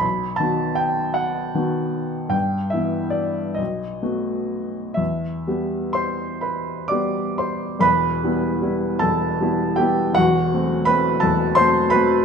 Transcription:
<<
  \new Staff \with { instrumentName = "Upright piano" } { \time 6/8 \key e \minor \tempo 4. = 51 b''8 a''8 g''8 fis''4. | g''8 e''8 d''8 dis''4. | e''4 <c'' c'''>8 <b' b''>8 <d'' d'''>8 <c'' c'''>8 | <b' b''>4. <a' a''>4 <g' g''>8 |
<fis' fis''>4 <b' b''>8 <a' a''>8 <c'' c'''>8 <b' b''>8 | }
  \new Staff \with { instrumentName = "Upright piano" } { \time 6/8 \key e \minor b,,8 <dis b fis'>4. <dis b fis'>4 | g,8 <e b e'>4 b,,8 <a b fis'>4 | e,8 <g b g'>4. <g b g'>4 | <e,, e,>8 <g b e'>8 <g b e'>8 <e,, e,>8 <g b e'>8 <g b e'>8 |
<e,, e,>8 <fis a c'>8 <fis a c'>8 <e,, e,>8 <fis a c'>8 <fis a c'>8 | }
>>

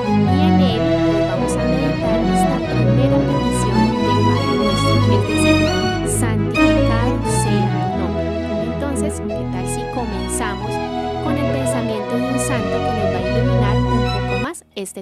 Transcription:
<<
  \new Staff \with { instrumentName = "Violin section" } { \time 6/8 \key e \major \tempo 4. = 92 gis''8 fis''4 e''4. | b'8 dis''4 e''8 fis''8 e''8 | dis''8 cis''4 b''4 a''8 | b''4 cis'''8 cis'''4 b''8 |
dis'''4 fis'''8 r4. | dis'''8 cis'''8 b''8 a''8 gis''8 fis''8 | e''2~ e''8 r8 | e''8 gis''4 a''8 cis'''8 b''8 |
gis''8 fis''4 e''4. | b'8 dis''4 e''8 fis''8 e''8 | dis''8 cis''8 b''8 b''8 e'''8 dis'''8 | }
  \new Staff \with { instrumentName = "Violin section" } { \time 6/8 \key e \major << { gis'8 fis'4 e'4. | b8 dis'4 e'8 fis'8 e'8 | dis'8 cis'4 b'4 a'8 | b'4 cis''8 cis''4 b'8 |
dis''4 fis''8 r4. | dis''8 cis''8 b'8 a'8 gis'8 fis'8 | e'2~ e'8 r8 | gis'4. fis'4. |
gis'4. gis'8. a'8. | b'4. ais'4. | b'4. b'4. | } \\ { r2. | r2. | r2. | r2. |
r2. | r2. | r2. | b4. dis'4. |
e'4. e'4. | fis'4. fis'4. | fis'4. fis'4. | } >> }
  \new Staff \with { instrumentName = "Viola section" } { \time 6/8 \key e \major gis8 fis4 e4. | <dis b>16 <fis dis'>16 <dis b>16 <fis dis'>16 <dis b>16 <fis dis'>16 <fis cis'>16 <ais e'>16 <fis cis'>16 <ais e'>16 <fis cis'>16 <ais e'>16 | <fis dis'>16 <b fis'>16 <fis dis'>16 <b fis'>16 <fis dis'>16 <b fis'>16 <fis dis'>16 <b fis'>16 <fis dis'>16 <b fis'>16 <fis dis'>16 <b fis'>16 | <gis e'>16 <b gis'>16 <gis e'>16 <b gis'>16 <gis e'>16 <b gis'>16 <gis e'>16 <b gis'>16 <gis e'>16 <b gis'>16 <gis e'>16 <b gis'>16 |
<fis dis'>16 <a fis'>16 <fis dis'>16 <a fis'>16 <fis dis'>16 <a fis'>16 <gis e'>16 <b gis'>16 <gis e'>16 <b gis'>16 <gis e'>16 <b gis'>16 | <cis' e'>16 <a cis'>16 <cis' e'>16 <a cis'>16 <cis' e'>16 <a cis'>16 <dis dis'>16 <fis fis'>16 <dis dis'>16 <fis fis'>16 <dis dis'>16 <fis fis'>16 | <b e'>16 <gis gis'>16 <b e'>16 <gis gis'>16 <b e'>16 <gis gis'>16 <b e'>16 <gis gis'>16 <b e'>16 <gis gis'>16 <b e'>16 <gis gis'>16 | r4. fis'4. |
gis'4. cis''8 b'8 cis''8 | dis''2. | b'4. b'4. | }
  \new Staff \with { instrumentName = "Cello section" } { \clef bass \time 6/8 \key e \major gis8 fis4 e4. | b,8 dis4 e8 fis8 e8 | dis8 cis4 b4 a8 | b4 cis'8 cis'4 b8 |
dis'4 fis'8 r4. | dis'8 cis'8 b8 a8 gis8 fis8 | e2~ e8 r8 | e,4. b,4. |
e,2. | b,4. fis,4. | b,2. | }
  \new Staff \with { instrumentName = "Double bass section" } { \clef bass \time 6/8 \key e \major gis,,8 fis,,4 e,,4. | b,,4. fis,,4. | b,,4. b,,4. | gis,,4. gis,,4. |
fis,,4. gis,,4. | a,,4. b,,4. | e,4. e,4. | e,,4. b,,4. |
e,,2. | b,,4. fis,,4. | b,,2. | }
>>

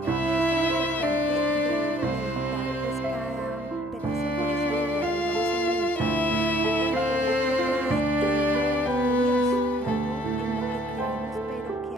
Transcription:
<<
  \new Staff \with { instrumentName = "Violin" } { \time 6/8 \key c \major \tempo 4. = 61 e''4. d''4. | c''2~ c''8 r8 | d''4. f''4. | e''4. c''4. |
d''4. b'4. | a'2~ a'8 r8 | }
  \new Staff \with { instrumentName = "Upright piano" } { \time 6/8 \key c \major << { r2. | r2. | r2. | r2. |
r2. | r4. c''4. | } \\ { c,8 e'8 c''8 e''8 c''8 e'8 | c,8 c8 c''8 e''8 c''8 e'8 | d,8 f'8 a'8 f''8 a'8 f'8 | d,8 a,8 a'8 f''8 a'8 f'8 |
d,8 g'8 b'8 g''8 b'8 g'8 | d,8 a,8 b'8 g''8 a'8 g'8 | } >> }
  \new Staff \with { instrumentName = "Cello" } { \time 6/8 \key c \major e'4. d'4. | c'2~ c'8 r8 | d'4. f'4. | e'4. c'4. |
d'4. b4. | a2~ a8 r8 | }
>>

